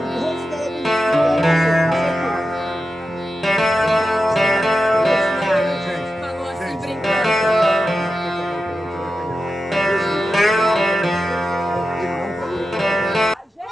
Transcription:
0.00 1.20 F2 medium
0.00 0.44 C3 medium
0.00 1.84 C3 soft
0.00 0.59 F3 medium
0.59 2.47 F3 soft
0.85 1.14 A3 medium
1.13 1.38 D3 medium
1.21 3.69 F2 soft
1.38 1.42 F3 soft
1.43 1.91 E3 medium
1.85 4.30 C3 soft
1.92 2.77 F3 medium
2.47 3.08 F3 medium
3.08 4.93 F3 medium
3.43 3.58 G3 medium
3.58 3.86 A3 medium
3.70 6.16 F2 soft
3.87 4.35 A3 medium
4.30 6.78 C3 soft
4.36 4.62 G3 medium
4.63 5.05 A3 medium
4.93 5.55 F3 soft
5.05 5.41 G3 medium
5.42 6.65 F3 medium
5.55 7.42 F3 medium
6.16 8.65 F2 soft
6.79 9.28 C3 soft
7.04 7.24 G3 medium
7.24 7.62 A3 medium
7.42 8.04 F3 medium
7.62 7.87 G3 medium
7.87 9.23 F3 medium
8.04 9.91 F3 medium
8.65 11.12 F2 medium
9.29 11.75 C3 medium
9.72 10.33 G3 medium
9.91 10.50 F3 medium
10.34 10.49 G#3 medium
10.49 12.36 F3 medium
10.49 10.75 A3 medium
10.76 11.03 G3 medium
11.03 12.16 F3 medium
11.13 13.34 F2 medium
11.75 13.34 C3 medium
12.36 12.98 F3 soft
12.73 12.79 A3 soft
12.79 13.14 G3 medium
12.98 13.34 F3 medium
13.15 13.34 A3 medium

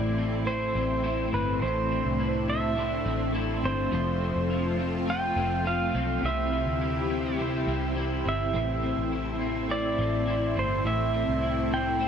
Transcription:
0.00 0.71 A1 medium
0.00 0.45 A2 medium
0.00 1.60 A2 medium
0.00 0.46 E3 medium
0.00 0.45 A3 medium
0.00 6.19 A3 medium
0.00 0.17 C4 medium
0.00 0.47 C4 medium
0.00 3.88 C4 medium
0.00 0.45 E4 medium
0.00 0.48 E4 medium
0.00 1.59 E4 medium
0.00 0.50 C5 medium
0.00 1.66 C5 medium
0.00 0.47 D5 medium
0.18 0.75 C4 medium
0.45 1.02 A3 medium
0.45 1.04 C4 medium
0.45 1.03 E4 medium
0.45 1.05 E4 medium
0.45 1.36 C5 medium
0.50 1.08 C5 medium
0.75 1.30 A1 medium
0.75 1.32 C4 medium
1.02 1.63 A3 medium
1.02 1.65 C4 medium
1.02 2.18 E4 medium
1.02 1.63 E4 medium
1.08 1.67 C5 medium
1.33 1.60 G1 medium
1.33 1.90 C4 medium
1.33 1.62 B4 medium
1.59 2.03 A1 loud
1.59 2.76 A2 medium
1.59 3.92 A2 medium
1.59 2.77 E3 medium
1.59 2.75 A3 medium
1.59 3.90 D4 medium
1.59 2.51 C5 medium
1.65 2.77 C4 medium
1.65 2.78 E4 medium
1.65 2.80 C5 loud
1.91 2.48 C4 medium
2.05 3.02 C2 medium
2.19 2.76 E4 medium
2.48 3.05 C4 medium
2.48 3.31 E5 medium
2.75 3.32 A3 medium
2.75 3.34 C4 medium
2.75 3.33 E4 medium
2.75 3.35 E4 medium
2.80 3.38 C5 medium
3.06 3.61 A1 loud
3.06 3.63 C4 medium
3.32 3.92 A3 medium
3.32 3.93 C4 medium
3.32 3.98 E4 medium
3.32 3.93 E4 medium
3.38 3.94 C5 medium
3.63 3.91 G1 medium
3.63 4.20 C4 medium
3.63 4.76 C5 loud
3.91 4.34 F1 loud
3.91 4.78 F3 medium
3.91 6.23 F3 medium
3.91 4.79 A3 medium
3.91 4.83 C4 medium
3.91 12.07 C4 medium
3.91 6.21 F4 loud
3.91 4.80 F4 loud
3.91 4.77 C5 medium
4.21 4.78 C4 medium
4.36 5.33 F1 medium
4.50 5.06 F4 medium
4.78 5.36 C4 medium
4.78 5.09 F4 soft
4.78 5.07 C5 medium
4.83 5.07 C4 soft
5.06 5.62 A3 medium
5.06 5.66 C4 medium
5.06 5.64 F4 medium
5.06 5.66 F4 medium
5.06 5.67 G5 loud
5.11 5.69 C5 medium
5.36 5.91 F1 medium
5.36 5.94 C4 medium
5.64 6.22 A3 medium
5.64 6.26 C4 medium
5.64 6.29 F4 medium
5.64 6.24 F4 medium
5.64 6.25 F5 loud
5.69 6.28 C5 medium
5.94 6.22 B1 medium
5.94 6.52 C4 medium
6.21 6.64 C2 loud
6.21 7.37 C3 medium
6.21 8.54 C3 medium
6.21 8.52 C3 medium
6.21 8.53 E3 medium
6.21 7.35 G3 medium
6.21 8.52 E4 medium
6.21 8.52 G4 medium
6.26 7.38 C4 loud
6.26 7.40 E4 medium
6.26 7.41 C5 medium
6.26 7.36 E5 medium
6.52 7.09 C4 medium
6.66 7.63 D2 medium
6.81 7.39 E4 medium
7.10 7.67 C4 medium
7.37 7.93 G3 medium
7.37 7.96 C4 medium
7.37 7.96 E4 medium
7.41 7.98 E4 medium
7.41 7.99 C5 medium
7.67 8.22 C2 medium
7.67 8.25 C4 medium
7.94 8.53 G3 medium
7.94 8.54 C4 medium
7.94 9.11 E4 medium
7.94 8.55 E4 medium
8.00 8.56 C5 medium
8.25 8.53 G1 medium
8.25 8.83 C4 soft
8.25 9.75 E5 medium
8.53 8.95 A1 loud
8.53 9.40 A2 medium
8.53 10.84 A2 medium
8.53 9.40 E3 medium
8.53 12.07 A3 medium
8.53 9.44 A3 medium
8.53 9.42 C4 medium
8.53 12.07 E4 medium
8.53 9.40 E4 medium
8.53 9.39 C5 medium
8.83 9.40 C4 medium
8.97 9.94 A1 medium
9.12 9.68 E4 medium
9.39 9.98 C4 medium
9.39 9.69 C4 soft
9.39 9.70 E4 soft
9.39 9.69 C5 medium
9.44 9.67 A3 soft
9.68 10.25 A3 medium
9.68 10.28 C4 medium
9.68 10.26 E4 medium
9.68 10.28 E4 medium
9.68 10.60 D5 medium
9.73 10.31 C5 medium
9.98 10.53 A1 medium
9.98 10.55 C4 medium
10.26 10.85 A3 medium
10.26 10.86 C4 medium
10.26 11.41 E4 medium
10.26 10.86 E4 medium
10.31 10.88 C5 medium
10.56 10.83 G1 medium
10.56 11.13 C4 medium
10.56 10.87 C5 medium
10.84 11.26 A1 loud
10.84 11.71 A2 medium
10.84 12.07 A2 medium
10.84 11.71 E3 medium
10.84 11.76 A3 medium
10.84 11.74 C4 loud
10.84 11.72 E4 medium
10.84 11.70 C5 loud
10.84 11.73 E5 loud
11.14 11.71 C4 medium
11.28 12.07 C2 medium
11.42 11.99 E4 medium
11.71 12.07 C4 medium
11.71 12.00 C4 soft
11.71 12.01 E4 soft
11.71 12.00 C5 soft
11.71 12.07 G5 loud
11.76 11.98 A3 soft
11.99 12.07 A3 medium
11.99 12.07 C4 medium
11.99 12.07 E4 medium

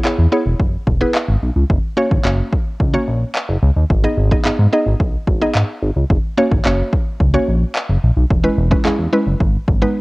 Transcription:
0.05 0.10 E2 soft
0.05 0.27 B3 medium
0.05 0.27 E4 medium
0.05 0.27 G#4 medium
0.05 0.27 C#5 medium
0.05 clap loud
0.18 0.27 E2 loud
0.32 0.88 B3 medium
0.32 0.88 E4 medium
0.32 0.88 G#4 medium
0.32 0.88 C#5 medium
0.46 0.54 E1 medium
0.60 0.76 F#1 loud
0.60 kick medium
0.87 1.04 E1 loud
0.87 kick medium
1.01 1.70 B3 medium
1.01 1.70 E4 medium
1.01 1.70 G#4 medium
1.01 1.70 B4 loud
1.15 clap loud
1.28 1.37 G#1 medium
1.42 1.51 B1 medium
1.56 1.64 C#2 medium
1.70 1.78 F#1 loud
1.70 kick loud
1.97 2.19 A#3 medium
1.97 2.19 C#4 medium
1.97 2.20 F#4 medium
1.97 2.20 C#5 loud
2.11 2.19 G#1 medium
2.11 kick loud
2.25 2.41 F#1 loud
2.25 2.80 A#3 loud
2.25 2.80 C#4 medium
2.25 2.80 F#4 medium
2.25 2.81 C#5 loud
2.25 clap loud
2.53 kick loud
2.80 2.97 C#2 medium
2.80 kick medium
2.94 3.83 A#3 medium
2.94 3.83 C#4 medium
2.94 3.83 F#4 medium
2.94 3.83 C#5 loud
3.08 3.24 A#1 medium
3.35 clap loud
3.49 3.57 F#1 loud
3.63 3.71 C#2 medium
3.76 3.85 D#2 medium
3.90 4.07 G#1 loud
3.90 kick loud
4.04 4.26 B3 medium
4.04 4.26 D#4 medium
4.04 4.26 G#4 medium
4.04 4.26 D#5 loud
4.17 4.34 G#1 loud
4.31 4.42 B3 medium
4.31 4.42 D#4 medium
4.31 4.43 G#4 medium
4.31 4.43 D#5 medium
4.31 kick loud
4.45 4.50 G#2 soft
4.45 4.67 B3 medium
4.45 4.67 D#4 medium
4.45 4.67 G#4 medium
4.45 4.68 D#5 loud
4.45 clap loud
4.59 4.67 G#2 loud
4.72 5.28 B3 medium
4.72 5.28 D#4 medium
4.72 5.28 G#4 medium
4.72 5.28 D#5 medium
4.86 4.95 G#1 medium
5.00 5.17 B1 medium
5.00 kick medium
5.27 5.44 G#1 loud
5.27 kick medium
5.42 6.10 B3 medium
5.42 6.10 D#4 medium
5.42 6.10 G#4 medium
5.42 6.11 D#5 loud
5.55 5.63 G#2 loud
5.55 clap loud
5.83 5.91 G#1 medium
5.96 6.05 C#2 medium
6.10 6.18 F#1 loud
6.10 kick loud
6.37 6.60 A#3 medium
6.37 6.60 C#4 medium
6.37 6.60 F#4 medium
6.37 6.60 C#5 loud
6.51 6.60 G#1 medium
6.51 kick loud
6.65 6.82 F#1 medium
6.65 7.21 A#3 medium
6.65 7.21 C#4 medium
6.65 7.21 F#4 medium
6.65 7.21 C#5 loud
6.65 clap loud
6.93 kick loud
7.20 7.37 C#2 medium
7.20 kick medium
7.34 8.23 A#3 loud
7.34 8.23 C#4 medium
7.34 8.23 F#4 medium
7.34 8.23 C#5 loud
7.48 7.64 A#1 medium
7.76 clap loud
7.89 7.98 F#1 medium
8.03 8.11 A#1 medium
8.17 8.25 B1 medium
8.30 8.47 E1 loud
8.30 kick loud
8.44 8.66 G#3 medium
8.44 8.66 C#4 medium
8.44 8.66 E4 medium
8.44 8.66 B4 loud
8.58 8.75 E1 loud
8.71 8.83 G#3 medium
8.71 8.83 C#4 medium
8.71 8.83 E4 medium
8.71 8.83 B4 medium
8.71 kick loud
8.85 8.91 E2 soft
8.85 9.08 G#3 medium
8.85 9.08 C#4 medium
8.85 9.08 E4 medium
8.85 9.08 G#4 medium
8.85 clap loud
8.99 9.07 E2 medium
9.13 9.41 G#3 medium
9.13 9.41 C#4 medium
9.13 9.41 E4 medium
9.13 9.41 B4 medium
9.26 9.35 F#1 medium
9.40 9.57 G#1 loud
9.40 kick medium
9.68 9.85 G#1 medium
9.68 kick medium
9.82 10.01 G#3 medium
9.82 10.01 B3 medium
9.82 10.01 D#4 medium
9.82 10.01 B4 loud

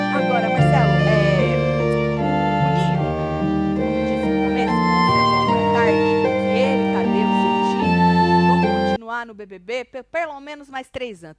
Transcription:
0.00 0.53 A#2 medium
0.00 0.57 G3 medium
0.00 0.41 D4 medium
0.00 0.60 F4 soft
0.00 0.60 A#4 soft
0.00 0.16 D5 medium
0.00 0.59 G5 medium
0.14 0.58 F3 soft
0.14 0.58 C5 medium
0.57 2.96 D2 medium
0.57 1.41 F3 medium
0.57 1.40 D5 medium
0.57 1.00 F5 medium
0.99 1.64 F4 soft
0.99 1.41 D#5 medium
1.38 1.82 A#3 medium
1.38 2.04 A#4 soft
1.38 1.81 C5 medium
1.38 2.19 D5 medium
1.80 2.22 A3 medium
1.80 2.44 F4 soft
1.80 2.20 A#4 medium
2.20 2.62 G3 medium
2.20 2.84 D4 soft
2.20 2.98 A4 medium
2.20 2.98 F5 medium
2.60 3.00 D3 soft
2.60 2.99 F3 medium
2.99 5.44 D#2 soft
2.99 3.42 D#3 medium
2.99 3.77 G4 medium
3.39 3.82 G3 medium
3.39 4.05 D#4 soft
3.79 4.25 A3 medium
3.79 4.49 A#4 soft
3.79 4.25 C5 medium
3.79 4.69 G5 medium
4.23 4.69 G3 medium
4.23 4.92 D#4 soft
4.23 4.68 A#4 medium
4.67 5.10 F3 medium
4.67 5.32 A#3 soft
4.67 5.09 A4 medium
4.67 5.50 C6 loud
5.08 5.47 A#2 soft
5.08 6.26 D#3 medium
5.08 5.47 G4 medium
5.47 7.79 G2 soft
5.47 6.26 A#4 medium
5.47 5.89 A#5 medium
5.85 6.48 D#4 soft
5.85 6.27 A5 medium
6.24 7.86 G3 medium
6.24 6.88 A#4 soft
6.24 6.65 C5 medium
6.24 7.06 G5 medium
6.63 7.29 D#4 soft
6.63 7.05 A#4 medium
7.03 7.67 A#3 medium
7.03 7.81 G4 medium
7.03 7.83 A#5 medium
7.44 7.83 G3 soft
7.80 8.96 F2 medium
7.80 8.63 A4 medium
7.84 8.23 F3 medium
7.84 8.64 A5 medium
8.22 8.64 F3 medium
8.22 8.86 F4 soft
8.62 8.96 G3 medium
8.62 8.96 A4 soft
8.62 8.96 C5 medium
8.62 8.96 G5 medium

